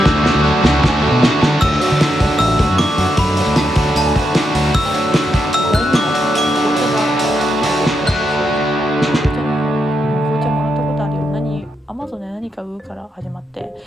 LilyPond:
<<
  \new Staff \with { instrumentName = "Glockenspiel" } { \time 4/4 \key d \major \tempo 4 = 151 d'''2. r4 | e'''2 e'''4 d'''4 | b''4 a''4 a''4. r8 | e'''2 e'''8 fis'''8 d'''4 |
d'''2. r4 | fis'''1~ | fis'''1 | }
  \new Staff \with { instrumentName = "Overdriven electric guitar" } { \time 4/4 \key d \major <d a d' fis'>8 <d a d' fis'>8 <d a d' fis'>8 <d a d' fis'>8 <d a d' fis'>8 <d a d' fis'>8 <d a d' fis'>8 <d a d' fis'>8 | <d a d' fis'>8 <a d' fis'>8 <d a d' fis'>8 <a d' fis'>4. <d a d' fis'>8 <a d' fis'>8 | <d a d' fis'>8 <a d' fis'>8 <d a d' fis'>8 <a d' fis'>4. <d a d' fis'>8 <a d' fis'>8 | <d a d' fis'>8 <a d' fis'>8 <d a d' fis'>8 <a d' fis'>4. <d a d' fis'>8 <a d' fis'>8 |
<d a d' fis'>8 <a d' fis'>8 <d a d' fis'>8 <a d' fis'>4. <d a d' fis'>8 <a d' fis'>8 | <d a d' fis'>1~ | <d a d' fis'>1 | }
  \new Staff \with { instrumentName = "Trumpet" } { \time 4/4 \key d \major d'2. r4 | r1 | r1 | r1 |
r1 | r1 | r1 | }
  \new Staff \with { instrumentName = "Overdriven electric guitar" } { \time 4/4 \key d \major <d a d' fis'>8 <d a d' fis'>8 <d a d' fis'>8 <d a d' fis'>8 <d a d' fis'>8 <d a d' fis'>8 <d a d' fis'>8 <d a d' fis'>8 | d8 fis8 fis8 d'8 a8 fis'8 d'8 fis8 | d8 fis8 fis8 d'8 a8 fis'8 d'8 fis8 | d8 fis8 fis8 d'8 a8 fis'8 d'8 fis8 |
d8 fis8 fis8 d'8 a8 fis'8 d'8 fis8 | <d a d' fis'>1~ | <d a d' fis'>1 | }
  \new Staff \with { instrumentName = "Fingered electric bass" } { \clef bass \time 4/4 \key d \major d,8. d,8 r16 cis,8 d,8. b,8 r16 d8 | d,8 r16 d8 r16 cis,16 r16 a,,8 d,16 fis,8 r16 fis,16 r16 | fis,8. d,8. d,8 d,8 r4 d,8 | r1 |
r1 | r1 | r1 | }
  \new DrumStaff \with { instrumentName = "Drums" } \drummode { \time 4/4 <bd sn>8 sn8 r8 sn8 <bd sn>4 sn8 sn8 | <cymc bd>8 hho8 <hho sn>8 <hho bd>8 hho8 <hho bd>8 <hho sn>8 hho8 | <hho bd>8 hho8 <hho sn>8 <hho bd>8 hho8 <hho bd>8 <hho sn>8 hho8 | <hho bd>8 hho8 <hho sn>8 <hho bd>8 hho8 <hho bd>8 <hho sn>8 hho8 |
hho8 hho8 hho8 hho8 hho8 hho8 hho8 sn8 | <bd cymr>4 r4 sn16 sn16 bd8 r4 | r4 r4 r4 r4 | }
>>